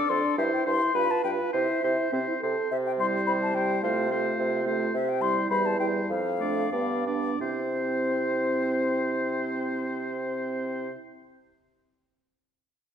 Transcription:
Already playing: clarinet D5, flute D6
0.09 bassoon F2, french horn D4, oboe A4, flute C6
0.38 bassoon G2, french horn E4, clarinet C5, oboe C5, flute E5
0.53 flute G5
0.66 bassoon G2, french horn E4, oboe C5, flute C6
0.94 bassoon G2, french horn F4, oboe B4, clarinet B4, flute B5
1.11 flute A5
1.24 bassoon G2, french horn F4, oboe B4, flute G5
1.53 bassoon C3, french horn E4, oboe C5, clarinet C5, flute E5
1.83 bassoon C3, french horn E4, oboe C5
2.13 bassoon C3, french horn C4, oboe C5
2.28 french horn E4
2.42 bassoon C3, french horn A4, oboe C5
2.71 bassoon C3, flute E5
2.86 flute G5
2.99 french horn G3, clarinet E4, oboe C5, flute C6
3.27 bassoon C3, flute B5
3.42 flute A5
3.55 french horn G3, clarinet E4, oboe C5, flute G5
3.83 bassoon C3, french horn A3, clarinet F4, oboe C5, flute F5
4.11 french horn A3, clarinet F4, oboe C5
4.39 bassoon C3
4.66 french horn A3, clarinet F4, oboe C5
4.94 bassoon C3, flute E5
5.09 flute G5
5.21 french horn G3, clarinet E4, oboe C5, flute C6
5.50 bassoon E2, french horn G3, clarinet E4, oboe C5, flute B5
5.66 flute A5
5.79 french horn G3, clarinet E4, oboe C5, flute G5
6.09 bassoon F2, flute F5
6.40 french horn A3, clarinet D4, oboe D5
6.72 bassoon G2, french horn B3, clarinet D4, oboe D5
7.06 french horn B3, clarinet D4, oboe D5
7.40 bassoon C3, french horn C4, clarinet E4, oboe C5, flute C5

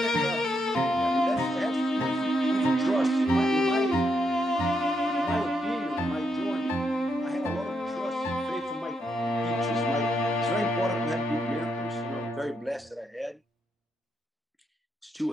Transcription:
Already playing: viola A#3, violin A#4
0.15 cello D3, violin A#5
0.45 violin A4
0.75 cello C3, viola C4, violin F4 A#5
1.36 cello C3, violin D#4 A#5
2.00 cello C3, violin A#5
2.64 cello C3, violin A#5
3.27 cello F2, violin G4 A#5
3.92 cello F2, violin F4 A#5
4.59 cello F2, viola D4, violin A#5
5.27 cello F2, violin A#5
5.89 violin F4
5.97 cello F2, viola C4, violin D#4 A5
6.69 cello F2, violin C4 A5
7.08 violin D4
7.45 cello F2, viola A3, violin C4 A5
8.24 cello F2, violin A5
9.03 cello A#2, violin A#3 D4, viola A#3

